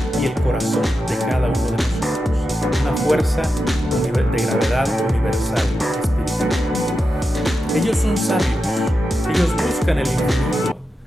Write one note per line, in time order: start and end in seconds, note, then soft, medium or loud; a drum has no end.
0.00 0.11 F#3 medium
0.00 0.11 A3 medium
0.00 0.11 B3 medium
0.00 0.11 D4 medium
0.00 0.35 D4 medium
0.00 0.11 A4 medium
0.00 0.35 B4 medium
0.00 0.35 F#5 medium
0.13 0.24 A1 medium
0.13 0.25 F#3 loud
0.13 0.26 A3 medium
0.13 0.26 B3 medium
0.13 0.26 D4 medium
0.13 0.26 A4 loud
0.13 open hi-hat medium
0.25 muted clean electric guitar stroke medium
0.25 closed hi-hat medium
0.36 0.57 A1 loud
0.36 0.70 G3 medium
0.36 0.70 A3 medium
0.36 0.55 C#4 loud
0.36 0.70 C#4 medium
0.36 2.01 C#4 medium
0.36 0.71 E4 medium
0.36 0.55 G4 loud
0.36 2.01 A4 medium
0.36 0.71 A4 loud
0.36 0.56 A4 loud
0.36 2.01 G5 medium
0.36 kick loud
0.36 closed hi-hat soft
0.60 0.86 A2 medium
0.60 open hi-hat loud
0.73 0.83 G3 loud
0.73 0.83 A3 medium
0.73 1.02 C#4 medium
0.73 0.83 C#4 medium
0.73 0.83 E4 medium
0.73 1.03 G4 medium
0.73 0.84 B4 loud
0.73 1.03 B4 medium
0.73 closed hi-hat medium
0.84 1.09 A1 medium
0.84 kick loud
0.84 snare loud
0.84 closed hi-hat soft
1.08 1.28 A2 medium
1.08 open hi-hat medium
1.20 1.52 G3 medium
1.20 1.52 A3 medium
1.20 1.52 C#4 medium
1.20 1.53 E4 medium
1.20 1.53 A4 medium
1.20 closed hi-hat medium
1.30 1.51 A1 medium
1.30 1.73 C#4 medium
1.30 1.73 G4 medium
1.30 1.74 A4 medium
1.30 kick loud
1.30 closed hi-hat soft
1.54 1.75 A2 medium
1.54 1.62 G3 medium
1.54 1.62 A3 medium
1.54 1.62 C#4 medium
1.54 1.63 E4 medium
1.54 1.63 A4 medium
1.54 kick medium
1.54 open hi-hat loud
1.68 closed hi-hat medium
1.79 2.02 A1 medium
1.79 kick loud
1.79 snare loud
1.79 closed hi-hat soft
1.91 1.98 G3 medium
1.91 1.98 A3 medium
1.91 1.98 C#4 medium
1.91 1.98 E4 medium
1.91 1.98 A4 medium
2.01 2.13 D2 medium
2.01 2.49 D4 medium
2.01 4.13 D4 medium
2.01 2.49 F#4 medium
2.01 4.13 B4 medium
2.01 2.50 B4 loud
2.01 4.13 F#5 medium
2.01 open hi-hat medium
2.15 closed hi-hat medium
2.25 2.46 D2 loud
2.25 2.33 F#3 medium
2.25 2.33 A3 medium
2.25 2.33 B3 medium
2.25 2.34 D4 medium
2.25 2.34 A4 medium
2.25 kick loud
2.25 closed hi-hat medium
2.49 2.73 A1 medium
2.49 open hi-hat loud
2.61 3.07 F#3 medium
2.61 3.07 A3 medium
2.61 3.07 B3 medium
2.61 2.91 D4 medium
2.61 3.07 D4 medium
2.61 2.91 F#4 medium
2.61 3.07 B4 loud
2.61 2.92 B4 medium
2.61 closed hi-hat medium
2.73 2.96 D2 medium
2.73 kick loud
2.73 snare loud
2.73 closed hi-hat medium
2.96 3.17 A1 medium
2.96 open hi-hat medium
3.09 3.16 F#3 medium
3.09 3.16 A3 medium
3.09 3.16 B3 medium
3.09 3.16 D4 medium
3.09 3.16 F#4 medium
3.09 closed hi-hat medium
3.19 3.62 D4 medium
3.19 3.62 F#4 medium
3.19 3.63 B4 medium
3.19 kick loud
3.19 closed hi-hat soft
3.44 3.64 A1 medium
3.44 kick medium
3.44 open hi-hat medium
3.56 3.88 F#3 medium
3.56 3.88 A3 medium
3.56 3.89 B3 medium
3.56 3.89 D4 medium
3.56 3.89 A4 loud
3.56 closed hi-hat medium
3.67 3.93 D2 medium
3.67 kick loud
3.67 snare loud
3.67 closed hi-hat medium
3.91 4.02 A1 medium
3.91 4.03 F#3 loud
3.91 4.03 A3 medium
3.91 4.03 B3 medium
3.91 4.04 D4 medium
3.91 4.04 A4 loud
3.91 open hi-hat medium
4.03 muted clean electric guitar stroke medium
4.03 closed hi-hat medium
4.14 4.35 A1 loud
4.14 4.48 G3 medium
4.14 4.48 A3 medium
4.14 4.33 C#4 loud
4.14 5.79 C#4 medium
4.14 4.48 C#4 medium
4.14 4.48 E4 medium
4.14 4.33 G4 loud
4.14 5.78 A4 medium
4.14 4.49 A4 loud
4.14 4.34 A4 loud
4.14 5.79 G5 medium
4.14 kick loud
4.14 closed hi-hat medium
4.38 4.64 A2 medium
4.38 open hi-hat loud
4.51 4.61 G3 medium
4.51 4.61 A3 medium
4.51 4.80 C#4 medium
4.51 4.61 C#4 medium
4.51 4.61 E4 medium
4.51 4.80 G4 medium
4.51 4.81 A4 loud
4.51 4.61 B4 loud
4.51 closed hi-hat medium
4.62 4.87 A1 medium
4.62 kick loud
4.62 snare loud
4.62 closed hi-hat medium
4.85 5.06 A2 medium
4.85 open hi-hat medium
4.98 5.30 G3 medium
4.98 5.31 A3 medium
4.98 5.31 C#4 medium
4.98 5.31 E4 medium
4.98 5.31 A4 medium
4.98 closed hi-hat medium
5.08 5.29 A1 medium
5.08 5.51 C#4 medium
5.08 5.51 G4 medium
5.08 5.52 B4 loud
5.08 kick loud
5.08 closed hi-hat medium
5.33 5.53 A2 medium
5.33 5.40 G3 medium
5.33 5.41 A3 medium
5.33 5.41 C#4 medium
5.33 5.41 E4 medium
5.33 5.41 A4 medium
5.33 kick medium
5.33 open hi-hat loud
5.46 closed hi-hat medium
5.57 5.80 A1 medium
5.57 kick loud
5.57 snare loud
5.57 closed hi-hat medium
5.70 5.76 G3 medium
5.70 5.76 A3 medium
5.70 5.76 C#4 medium
5.70 5.76 E4 medium
5.70 5.76 A4 medium
5.79 5.91 D2 medium
5.79 6.27 D4 medium
5.79 7.91 D4 medium
5.79 6.28 F#4 medium
5.79 7.91 B4 medium
5.79 6.28 B4 loud
5.79 7.91 F#5 medium
5.79 open hi-hat medium
5.94 closed hi-hat medium
6.03 6.24 D2 medium
6.03 6.11 F#3 medium
6.03 6.11 A3 medium
6.03 6.11 B3 medium
6.03 6.12 D4 medium
6.03 6.12 A4 medium
6.03 kick loud
6.03 closed hi-hat medium
6.27 6.51 A1 medium
6.27 open hi-hat loud
6.39 6.85 F#3 loud
6.39 6.85 A3 medium
6.39 6.85 B3 medium
6.39 6.69 D4 medium
6.39 6.85 D4 medium
6.39 6.69 F#4 medium
6.39 6.70 A4 medium
6.39 6.85 B4 loud
6.39 closed hi-hat medium
6.51 6.75 D2 medium
6.51 kick loud
6.51 snare loud
6.51 closed hi-hat medium
6.75 6.95 A1 medium
6.75 open hi-hat medium
6.87 6.94 F#3 medium
6.87 6.94 A3 medium
6.87 6.94 B3 medium
6.87 6.94 D4 medium
6.87 6.94 F#4 medium
6.87 closed hi-hat medium
6.97 7.18 D2 medium
6.97 7.40 D4 medium
6.97 7.40 F#4 medium
6.97 7.41 C#5 medium
6.97 kick loud
6.97 closed hi-hat medium
7.22 7.46 A1 medium
7.22 kick medium
7.22 open hi-hat medium
7.35 7.67 F#3 medium
7.35 7.67 A3 medium
7.35 7.67 B3 medium
7.35 7.67 D4 medium
7.35 7.67 A4 medium
7.35 snare soft
7.35 closed hi-hat medium
7.46 7.69 D2 medium
7.46 kick loud
7.46 snare loud
7.46 closed hi-hat medium
7.69 7.89 A1 medium
7.69 7.81 F#3 loud
7.69 7.81 A3 medium
7.69 7.81 B3 medium
7.69 7.81 D4 medium
7.69 7.81 A4 loud
7.69 open hi-hat medium
7.81 muted clean electric guitar stroke medium
7.81 closed hi-hat medium
7.92 8.13 A1 medium
7.92 8.26 G3 medium
7.92 8.26 A3 medium
7.92 8.11 C#4 loud
7.92 9.57 C#4 medium
7.92 8.27 C#4 medium
7.92 8.26 E4 medium
7.92 8.11 G4 loud
7.92 9.56 A4 medium
7.92 8.27 A4 medium
7.92 8.12 A4 loud
7.92 9.57 G5 medium
7.92 kick loud
7.92 closed hi-hat medium
8.16 8.42 A2 medium
8.16 open hi-hat loud
8.29 8.39 G3 medium
8.29 8.39 A3 medium
8.29 8.58 C#4 medium
8.29 8.39 C#4 medium
8.29 8.39 E4 medium
8.29 8.58 G4 medium
8.29 8.59 A4 loud
8.29 8.39 B4 loud
8.29 closed hi-hat medium
8.40 8.65 A1 medium
8.40 kick loud
8.40 snare loud
8.40 closed hi-hat medium
8.64 8.84 A2 medium
8.64 open hi-hat medium
8.76 9.08 G3 medium
8.76 9.08 A3 medium
8.76 9.08 C#4 medium
8.76 9.08 E4 medium
8.76 9.09 A4 medium
8.76 closed hi-hat medium
8.86 9.07 A1 medium
8.86 9.29 C#4 medium
8.86 9.29 G4 medium
8.86 9.30 B4 medium
8.86 kick loud
8.86 closed hi-hat medium
9.10 9.31 A2 medium
9.10 9.18 G3 medium
9.10 9.18 A3 medium
9.10 9.18 C#4 medium
9.10 9.19 E4 medium
9.10 9.19 A4 medium
9.10 kick medium
9.10 open hi-hat loud
9.24 9.45 F#4 medium
9.24 closed hi-hat medium
9.35 9.58 A1 medium
9.35 kick loud
9.35 snare loud
9.35 closed hi-hat medium
9.47 9.53 G3 medium
9.47 9.54 A3 medium
9.47 9.54 C#4 medium
9.47 9.54 E4 medium
9.47 9.63 A4 medium
9.47 9.54 A4 medium
9.57 9.69 D2 medium
9.57 10.05 D4 medium
9.57 10.72 D4 medium
9.57 10.05 F#4 medium
9.57 10.72 B4 medium
9.57 10.06 B4 loud
9.57 10.72 F#5 medium
9.57 open hi-hat medium
9.71 closed hi-hat medium
9.81 10.02 D2 medium
9.81 9.89 F#3 medium
9.81 9.89 A3 medium
9.81 9.89 B3 medium
9.81 9.89 D4 medium
9.81 9.89 A4 medium
9.81 kick loud
9.81 closed hi-hat medium
10.05 10.29 A1 medium
10.05 open hi-hat loud
10.17 10.62 F#3 loud
10.17 10.62 A3 medium
10.17 10.63 B3 medium
10.17 10.47 D4 medium
10.17 10.63 D4 medium
10.17 10.47 F#4 medium
10.17 10.63 B4 loud
10.17 10.48 B4 loud
10.17 closed hi-hat medium
10.29 10.53 D2 medium
10.29 kick loud
10.29 snare loud
10.29 closed hi-hat medium
10.53 10.72 A1 medium
10.53 10.72 A4 loud
10.53 open hi-hat medium
10.65 10.72 F#3 medium
10.65 10.72 A3 medium
10.65 10.72 B3 medium
10.65 10.72 D4 medium
10.65 10.72 F#4 medium
10.65 closed hi-hat medium